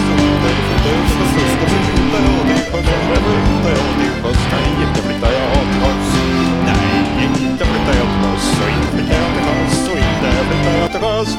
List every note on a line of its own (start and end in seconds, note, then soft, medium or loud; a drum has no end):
0.00 0.13 G1 loud
0.00 0.15 G2 medium
0.00 0.17 D3 medium
0.00 0.18 G3 loud
0.17 0.78 G1 loud
0.17 0.46 G2 medium
0.17 0.47 D3 medium
0.17 0.48 G3 medium
0.17 snare loud
0.17 ride loud
0.47 0.75 G2 medium
0.47 0.76 D3 medium
0.47 0.77 G3 medium
0.47 ride medium
0.75 1.31 D1 medium
0.75 1.03 D2 loud
0.75 1.04 A2 loud
0.75 1.05 D3 loud
0.75 kick loud
0.75 ride loud
1.04 1.34 D2 medium
1.04 1.35 A2 medium
1.04 1.36 D3 loud
1.08 kick medium
1.08 ride medium
1.35 1.90 F1 medium
1.35 1.66 D2 loud
1.35 1.67 A2 loud
1.35 1.67 D3 loud
1.35 snare medium
1.67 1.94 D2 medium
1.67 1.95 A2 medium
1.67 1.96 D3 loud
1.67 snare medium
1.83 snare loud
1.95 2.53 D1 medium
1.95 2.55 D2 medium
1.95 2.55 A2 medium
1.95 2.56 D3 loud
1.95 kick loud
1.95 ride loud
2.26 kick medium
2.26 ride medium
2.56 muted picked electric bass stroke soft
2.56 muted overdriven electric guitar stroke medium
2.56 snare loud
2.56 ride medium
2.84 3.14 A1 medium
2.84 3.14 A2 medium
2.84 3.14 E3 loud
2.84 3.15 A3 loud
2.84 kick medium
2.84 ride medium
3.15 3.71 G1 medium
3.15 3.74 G2 loud
3.15 3.74 D3 loud
3.15 3.75 G3 loud
3.15 kick loud
3.15 ride medium
3.46 kick medium
3.46 ride medium
3.75 4.03 D1 medium
3.75 4.04 D2 medium
3.75 4.05 A2 medium
3.75 4.05 D3 medium
3.75 snare loud
3.75 ride medium
4.04 4.33 D1 medium
4.04 4.30 D2 medium
4.04 4.30 A2 medium
4.04 ride medium
4.34 4.91 D1 medium
4.34 4.94 D2 medium
4.34 4.95 A2 loud
4.34 4.95 D3 loud
4.34 kick loud
4.34 ride medium
4.65 kick medium
4.65 ride medium
4.95 muted picked electric bass stroke soft
4.95 muted overdriven electric guitar stroke medium
4.95 snare loud
4.95 ride loud
5.24 5.52 A1 medium
5.24 5.52 A2 medium
5.24 5.53 E3 loud
5.24 5.54 A3 loud
5.24 kick medium
5.24 ride medium
5.52 6.11 G1 medium
5.52 6.12 G2 loud
5.52 6.13 D3 loud
5.52 6.13 G3 loud
5.52 kick loud
5.52 ride medium
5.85 kick medium
5.85 ride medium
6.12 6.69 F1 medium
6.12 6.72 F2 medium
6.12 6.72 C3 loud
6.12 6.73 F3 loud
6.12 snare loud
6.12 ride loud
6.46 ride medium
6.72 7.30 D1 medium
6.72 7.32 D2 medium
6.72 7.32 A2 medium
6.72 7.33 D3 loud
6.72 kick loud
6.72 snare loud
6.72 ride loud
7.05 ride medium
7.33 muted overdriven electric guitar stroke medium
7.33 muted picked electric bass stroke soft
7.33 snare loud
7.33 ride medium
7.64 7.91 A1 medium
7.64 7.90 A2 medium
7.64 7.91 E3 loud
7.64 7.92 A3 loud
7.64 kick medium
7.64 ride medium
7.91 8.49 G1 medium
7.91 8.51 G2 medium
7.91 8.51 D3 loud
7.91 8.52 G3 loud
7.91 kick loud
7.91 snare loud
7.91 ride medium
8.23 ride medium
8.52 8.80 D1 medium
8.52 8.81 D2 medium
8.52 8.81 A2 medium
8.52 8.82 D3 loud
8.52 snare loud
8.52 ride medium
8.81 9.10 D1 medium
8.81 9.07 D2 medium
8.81 9.07 A2 medium
8.81 ride medium
9.11 9.68 D1 medium
9.11 9.70 D2 loud
9.11 9.71 A2 medium
9.11 9.72 D3 loud
9.11 kick loud
9.11 snare loud
9.11 ride loud
9.43 ride medium
9.71 muted picked electric bass stroke soft
9.71 muted overdriven electric guitar stroke medium
9.71 snare loud
9.71 ride loud
10.01 10.30 A1 loud
10.01 10.28 A2 medium
10.01 10.29 E3 loud
10.01 10.30 A3 loud
10.01 kick medium
10.01 ride medium
10.29 10.87 G1 medium
10.29 10.87 G2 loud
10.29 10.87 D3 loud
10.29 10.87 G3 loud
10.29 kick loud
10.33 snare loud
10.33 ride medium
10.63 ride medium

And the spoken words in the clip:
Och inte flyttar jag till sjöss. Och inte flyttar jag till sjöss. Och inte flyttar jag till sjöss. Nej, inte flyttar jag till sjöss. Nej, inte flyttar jag till sjöss. Och inte flyttar jag till sjöss. Och inte flyttar jag till sjöss.